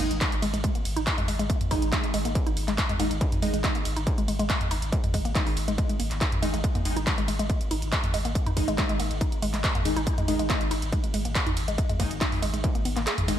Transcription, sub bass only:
0.00 G#1
0.11 G#1
0.32 G#1
0.43 G#1
0.54 G#1
0.75 G#1
0.85 G#1
0.97 G#1
1.18 G#1
1.28 G#1
1.39 G#1
1.61 G#1
1.71 G#1
1.82 G#1
2.04 G#1
2.14 G#1
2.25 G#1
2.46 G#1
2.57 G#1
2.68 G#1
2.89 G#1
3.00 G#1
3.11 G#1
3.32 G#1
3.42 G#1
3.54 G#1
3.75 G#1
3.85 G#1
3.97 G#1
4.18 G#1
4.28 G#1
4.39 G#1
4.61 G#1
4.71 G#1
4.82 G#1
5.04 G#1
5.14 G#1
5.25 G#1
5.47 G#1
5.57 G#1
5.68 G#1
5.89 G#1
6.00 G#1
6.11 G#1
6.32 G#1
6.42 G#1
6.54 G#1
6.75 G#1
6.85 G#1
6.97 G#1
7.18 G#1
7.28 G#1
7.39 G#1
7.61 G#1
7.71 G#1
7.82 G#1
8.04 G#1
8.14 G#1
8.25 G#1
8.46 G#1
8.57 G#1
8.68 G#1
8.89 G#1
9.00 G#1
9.11 G#1
9.32 G#1
9.42 G#1
9.54 G#1
9.75 G#1
9.85 G#1
9.97 G#1
10.18 G#1
10.28 G#1
10.39 G#1
10.61 G#1
10.71 G#1
10.82 G#1
11.04 G#1
11.14 G#1
11.25 G#1
11.47 G#1
11.57 G#1
11.68 G#1
11.89 G#1
12.00 G#1
12.11 G#1
12.32 G#1
12.42 G#1
12.54 G#1
12.75 G#1
12.85 G#1
12.97 G#1
13.18 G#1
13.28 G#1

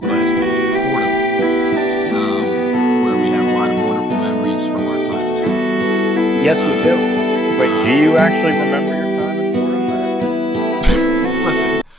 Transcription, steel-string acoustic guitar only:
Already playing: B3
0.03 B4
0.36 E4
1.05 B4
1.39 E4 B4
1.72 E4
2.40 B4
2.75 A4
3.08 D#4
3.77 A4
4.10 B3 D#4 A4
4.44 D#4
4.78 B3
5.12 A4
5.46 G3
5.81 E4
6.49 G4
6.83 B3 E4 G4
7.16 D4
7.34 E4
7.51 B3
7.84 G4
8.18 G3 G4
8.52 E4
9.20 G4
9.54 B3 E4
9.88 E4
10.21 B3
10.54 G4
10.88 A3 B4
11.22 E4

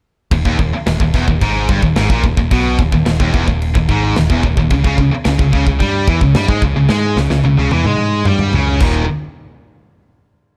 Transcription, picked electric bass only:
0.31 D#1
0.45 D#1
0.59 D#1
0.87 D#1
1.00 D#1
1.14 E1
1.28 D#1
1.42 G#1
1.69 G1
1.83 D#1
1.96 G#1
2.10 A#1
2.24 D#1
2.37 D#1
2.51 B1
2.79 D#1
2.93 D#1
3.06 D#1
3.20 D#1
3.34 E1
3.47 D#1
3.75 D#1
3.89 G#1
4.17 D#1
4.30 E1
4.43 D#1
4.57 D#1
4.71 C#2
4.84 C#2
4.98 C#2
5.26 C#2
5.39 C#2
5.53 C#2
5.66 C#2
5.80 G2
6.08 E2
6.21 C#2
6.35 G2
6.48 G#2
6.62 C#2
6.76 C#2
6.89 G#2
7.16 C#2
7.30 C#2
7.44 C#2
7.58 C#2
7.72 E2
7.85 G#2
8.25 G2
8.53 C#2
8.81 D#1

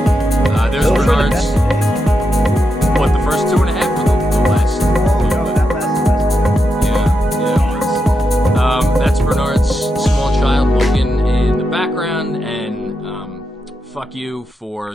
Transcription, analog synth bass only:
0.06 G#1
0.45 G#2
0.81 G#1
1.20 F#1
1.56 G#2
2.06 G#1
2.45 G#2
2.81 G#1
3.20 F#1
3.56 G#1
4.06 G#1
4.45 G#2
4.81 G#1
5.20 F#1
5.56 G#1
6.06 G#1
6.45 G#2
6.81 G#1
7.20 F#1
7.56 G#1
8.06 G#1
8.45 G#2
8.81 G#1
9.20 F#1
9.56 D#1
10.06 G#1

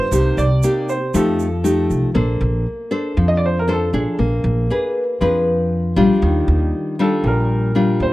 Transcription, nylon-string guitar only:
Already playing: B4
0.12 C3 A#3 D#4 G4
0.64 A#3 D#4 G4
1.14 F3 A3 D#4 G4
1.64 A3 D#4 G4
2.14 A#3 D4 A4 C5
2.91 D4 A4 C5
3.17 F3
3.68 D4 A4 C5
3.94 D4 G#4
4.19 A#3
4.70 D4 G#4 B4
5.21 F3 D4 G#4 B4
5.96 G3 D4 F4
6.22 D#3
6.99 G3 D4 F4
7.24 A#2
7.75 G3 D4 F4

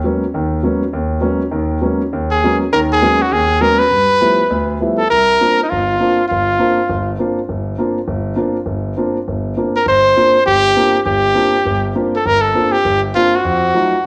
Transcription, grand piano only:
0.04 F#3 G#3 A#3 B3 C#4
0.34 D#2 D#3
0.63 F#3 G#3 A#3 B3 C#4
0.93 D#2
1.21 F#3 G#3 A#3 B3 C#4
1.51 D#2 D#3
1.82 F#3 G#3 A#3 B3 C#4
2.13 D#2
2.44 F#3 G#3 A#3 B3 C#4
2.73 D#2 D#3
3.02 F#3 G#3 A#3 B3 C#4
3.31 D#2
3.61 F#3 G#3 A#3 B3 C#4
3.91 G2
4.21 F3 G3 A3 B3 E4
4.50 D2
4.81 F3 G3 A3 B3 E4
5.11 C2
5.41 A#3 C4 D4 F4
5.72 G1
6.00 A#3 C4 D4 F4
6.31 G1
6.59 A#3 C4 D4 F4
6.89 G1
7.19 A#3 C4 D4 F4
7.49 G1
7.78 A#3 C4 D4 F4
8.08 G1
8.36 A#3 C4 D4 F4
8.66 G1
8.97 A#3 C4 D4 F4
9.28 G1
9.57 A#3 C4 D4 F4
9.86 G1
10.16 A#3 C4 D4 F4
10.47 G1
10.76 A#3 C4 D4 F4
11.06 G1
11.35 A#3 C4 D4 F4
11.65 G1 G2
11.95 A#3 C4 D4 F4
12.26 G1
12.54 A#3 C4 D4 F4
12.85 G1
13.15 A#3 C4 D4 F4
13.45 F2
13.74 F#3 A3 D#4 F4

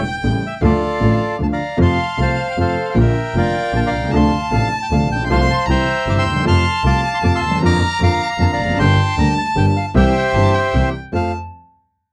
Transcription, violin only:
Already playing: G5
0.61 F5
1.78 F5
2.95 G5
4.12 A5
5.27 C6
5.66 A#5
6.46 A5
7.59 A#5
8.80 A5
9.97 G5
10.34 A5
10.54 G5
11.13 A5

